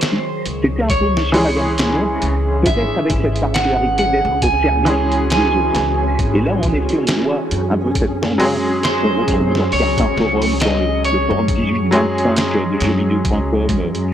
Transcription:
Already playing: D#3 F#3 G#3 C#4 G#4 C5
0.01 snare, closed hi-hat
0.46 C#2, closed hi-hat
0.89 E3 C#4 G#4 C#5, kick, closed hi-hat
1.17 snare
1.32 E3 G#3 C#4, open hi-hat
1.37 G#4
1.78 snare, closed hi-hat
2.22 C#2, closed hi-hat
2.66 G#1 E5, kick, closed hi-hat
3.10 G#1, kick, closed hi-hat
3.36 closed hi-hat
3.54 F#5, snare, closed hi-hat
3.98 F#5, closed hi-hat
4.25 C#2
4.42 F#4 G#5, kick, closed hi-hat
4.85 E3 G#3 C#4, closed hi-hat
4.90 G#4
5.12 closed hi-hat
5.30 G#5, snare, closed hi-hat
5.75 C#2, snare, closed hi-hat
6.19 G#1, kick, closed hi-hat
6.63 C#2, kick, closed hi-hat
6.89 closed hi-hat
7.07 snare, closed hi-hat
7.51 F#2, closed hi-hat
7.95 F#3 G#4, kick, closed hi-hat
8.23 snare
8.38 F#3 G#3 C#4, open hi-hat
8.43 G#4
8.83 C5, snare, closed hi-hat
9.28 F#2, kick, closed hi-hat
9.55 snare
9.72 C#2 C#5, open hi-hat
9.97 kick, closed hi-hat
10.17 C#2, snare
10.42 open hi-hat
10.60 D#5, snare, closed hi-hat
11.04 C#5, closed hi-hat
11.30 F#2
11.48 kick, closed hi-hat
11.91 F#3 G#3 C#4, closed hi-hat
11.96 G#4
12.18 closed hi-hat
12.36 snare, closed hi-hat
12.80 F#2, snare, closed hi-hat
13.25 C#2, kick, closed hi-hat
13.69 E2, kick, closed hi-hat
13.95 F#2, closed hi-hat

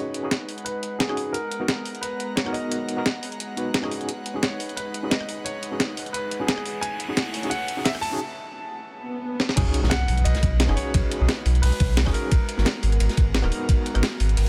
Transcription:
Already playing: G#3 C#4 D#4 F#4 G#4 B4 C#5 F#5
0.14 closed hi-hat
0.23 C#4 D#4 F#4 G#4
0.31 snare, closed hi-hat
0.49 open hi-hat
0.58 closed hi-hat
0.65 B4, closed hi-hat
0.83 closed hi-hat
0.99 G#4, snare, closed hi-hat
1.08 C#4 D#4 F#4 G#4, cross-stick
1.17 open hi-hat
1.33 B3 A#4 A#5, closed hi-hat
1.51 closed hi-hat
1.60 B3 D#4 F#4 A#4
1.68 snare, closed hi-hat
1.85 open hi-hat
1.95 closed hi-hat
2.01 B4, closed hi-hat
2.20 closed hi-hat
2.36 C#5, snare, closed hi-hat
2.45 B3 D#4 F#4 A#4, cross-stick
2.53 D#5, open hi-hat
2.72 closed hi-hat
2.89 closed hi-hat
2.97 B3 D#4 F#4 A#4
3.06 snare, closed hi-hat
3.23 open hi-hat
3.32 closed hi-hat
3.40 closed hi-hat
3.56 B3 D#4 F#4 B4, closed hi-hat
3.74 snare, closed hi-hat
3.82 C#4 D#4 F#4 G#4, cross-stick
3.91 D#4 B4, open hi-hat
4.01 closed hi-hat
4.09 closed hi-hat, riser
4.26 closed hi-hat
4.34 C#4 D#4 F#4 G#4
4.42 C#5, snare, closed hi-hat
4.60 open hi-hat
4.69 closed hi-hat
4.76 B4, closed hi-hat
4.94 closed hi-hat
5.03 C#4 D#4 F#4 G#4
5.10 D#5, snare, closed hi-hat
5.21 cross-stick
5.29 open hi-hat
5.44 C#5, closed hi-hat
5.63 closed hi-hat
5.71 C#4 D#4 F#4 G#4
5.80 snare, closed hi-hat
5.97 open hi-hat
6.06 closed hi-hat
6.13 B4, closed hi-hat
6.31 closed hi-hat
6.40 C#4 D#4 F#4 G#4
6.47 G#4, snare, closed hi-hat
6.58 cross-stick
6.66 open hi-hat
6.81 A3 E4 C#5 F#5 G#5, closed hi-hat
7.00 closed hi-hat
7.08 C#4 D#4 F#4 G#4
7.17 snare, closed hi-hat
7.34 open hi-hat
7.43 C#4 D#4 F#4 G#4, closed hi-hat
7.50 F#5, closed hi-hat
7.68 closed hi-hat
7.77 C#4 D#4 F#4 G#4
7.84 E5, snare, closed hi-hat
7.95 cross-stick
8.01 A5, open hi-hat
8.11 C#4 D#4 F#4 G#4
8.89 swell
9.40 snare
9.49 snare
9.56 B1 G#3 C#4 D#4 F#4 G#4 B4, kick, closed hi-hat, crash, ride, impact
9.74 closed hi-hat, ride
9.83 B1 C#4 D#4 F#4 G#4, snare
9.90 F#5, snare, closed hi-hat, ride
10.08 B1, open hi-hat, ride
10.17 closed hi-hat
10.24 B1 D#5, closed hi-hat, ride
10.35 snare, closed hi-hat
10.43 B1, kick, closed hi-hat, ride
10.60 snare, closed hi-hat, ride
10.67 F#1 C#4 D#4 F#4 G#4, cross-stick, ride
10.76 C#5, open hi-hat, ride
10.94 B1, kick, closed hi-hat, ride
11.11 closed hi-hat, ride
11.20 B1 C#4 D#4 F#4 G#4
11.28 snare, closed hi-hat, ride
11.45 B1, open hi-hat, ride
11.55 closed hi-hat
11.62 B1 B4, closed hi-hat, open hi-hat
11.72 closed hi-hat
11.80 B1, kick, closed hi-hat, ride
11.97 snare, closed hi-hat, ride
12.06 F#1 C#4 D#4 F#4 G#4, kick, cross-stick, snare
12.13 A#4, open hi-hat, ride
12.31 G#1 B3 F#4 A#4, kick, closed hi-hat, ride
12.49 closed hi-hat, ride
12.57 G#1 B3 D#4 F#4 A#4, snare
12.65 snare, closed hi-hat, ride
12.83 G#1, open hi-hat, ride
12.92 closed hi-hat
13.00 G#1, closed hi-hat, ride
13.09 snare, closed hi-hat
13.17 G#1, kick, closed hi-hat, ride
13.34 snare, closed hi-hat, ride
13.42 D#1 B3 D#4 F#4 A#4, cross-stick, ride
13.52 open hi-hat, ride
13.69 G#1, kick, closed hi-hat, ride
13.86 closed hi-hat, ride
13.94 G#1 B3 D#4 F#4 A#4, cross-stick, closed hi-hat
14.03 snare, closed hi-hat, ride
14.20 G#1, open hi-hat, ride
14.29 closed hi-hat
14.37 G#1, closed hi-hat, open hi-hat

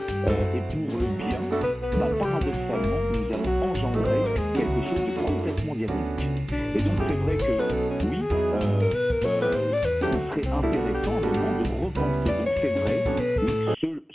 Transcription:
0.00 G4
0.08 G2, kick, hi-hat pedal, ride
0.27 A3 C4 E4 F#4 A4, kick, ride
0.39 F#2
0.69 A2, hi-hat pedal
0.88 snare
0.95 F3 F4
1.00 G2 F#3 F#4, kick, crash
1.19 A3 B3 D4 F#4, muted upright bass stroke
1.31 F#2, kick, hi-hat pedal, ride
1.41 snare
1.50 A3 B3 D4 F#4 A4, snare
1.61 B1 B3 B4, kick, ride
1.82 B3 B4
1.92 D2 A3 B3 D4 A4, kick, hi-hat pedal, ride
2.11 A3 A4, kick
2.22 C#2 G3 G4, kick, ride
2.41 F#3 F#4, kick, ride
2.53 B1, hi-hat pedal
2.72 F#3 A#3 C#4 E4 A#4
2.83 F#1, kick, ride
3.13 A#1, kick, hi-hat pedal, ride
3.32 F#3 A3 C#4 E4, muted upright bass stroke, snare, ride
3.44 B1 F#3 F#4, kick, ride
3.74 A1, kick, hi-hat pedal, ride
3.93 F#3 A3 C4 D#4 A4, ride
4.04 G#1 C4 C5, kick, ride
4.24 A#3 A#4, snare
4.35 D#2 G#3 G#4, kick, hi-hat pedal, ride
4.54 F#3 B3 C#4 E4 F#4, snare, ride
4.66 C#2
4.85 snare
4.96 E2, kick, hi-hat pedal, ride
5.07 snare
5.16 A3 A#3 D4 E4, snare, ride
5.27 F#2, kick, ride
5.37 snare
5.47 snare
5.57 A2, kick, hi-hat pedal, ride
5.87 D2 A3 B3 C#4 D4 F#4, kick, ride
6.18 C#2, kick, hi-hat pedal, ride
6.37 ride
6.48 B1 D4, kick, ride
6.58 A1
6.68 F#1
6.78 G1, kick, snare, hi-hat pedal, ride
6.97 F#3 A3 C#4 E4 G4 G#4, kick, ride
7.09 F#1 G#4, kick, ride
7.28 A4, kick
7.39 A1 C#5, kick, hi-hat pedal, ride
7.58 F#3 B3 C#4 D#4 A4 B4, muted upright bass stroke, snare
7.69 B1 A4, kick, ride
7.90 C#4
7.99 D#2, kick, hi-hat pedal, ride
8.04 F#4
8.22 G#4
8.30 E2 F#3 B3 D#4 E4 G#4, kick, ride
8.61 G#2, kick, hi-hat pedal, ride
8.80 A#4, ride
8.91 B2 B4, kick, ride
9.10 A#4, kick
9.21 A#2 C#5, kick, hi-hat pedal, ride
9.40 G3 B3 C4 E4 G4 B4
9.51 A2 C5, kick, ride
9.71 D5, snare
9.82 E2 B4, kick, hi-hat pedal, ride
10.01 F#3 C4 D4 E4 G4 A4, snare, ride
10.12 D2 F#4, kick, ride
10.31 A3, muted upright bass stroke, ride
10.43 C2 C4, kick, hi-hat pedal, ride
10.62 G3 B3 D4 E4 F#4 A4, kick
10.73 B1 F#4, kick, ride
10.94 G4
11.03 A1 A4, kick, hi-hat pedal, ride
11.23 G3 B3 D4 F#4 A4, ride
11.34 G1 G4, kick, ride
11.64 B1, kick, hi-hat pedal, ride
11.83 kick
11.95 C#2 G3 B3 C#4 E4 B4, kick, ride
12.25 E2 D5, kick, hi-hat pedal, ride
12.46 C#5
12.56 F#2, kick, ride
12.75 snare
12.86 A#2 C#5, kick, snare, hi-hat pedal, ride
13.06 F#3 B3 C#4 D4 A4, kick, ride
13.17 B2 B4, kick, ride
13.36 A4, kick
13.47 A2, kick, hi-hat pedal, ride
13.66 F#3 A3 C4 D#4 G#4

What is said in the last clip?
euh, et pour le bien, bah, paradoxalement, nous allons engendrer quelque chose de complètement diabolique. Et donc c'est vrai que oui, il serait intéressant à un moment de repenser. Donc c'est vrai, oui, que ce,